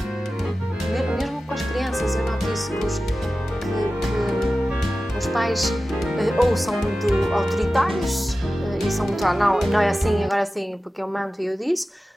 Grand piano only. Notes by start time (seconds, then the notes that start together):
1.06 G#3 C#4 F#4 A#4
2.02 F3 A#3 D#4 G4
2.69 F3 A#3 D#4 G4
3.62 F3 A#3 D#4 G4
4.29 A#3 C4 E4 A#4
5.24 F3 A#3 D#4 G4
5.88 F3 A#3 D#4 G4
7.90 A#3 C4 E4 G4
8.42 F3 A#3 D#4 G4
10.03 F#3 B3 E4 G#4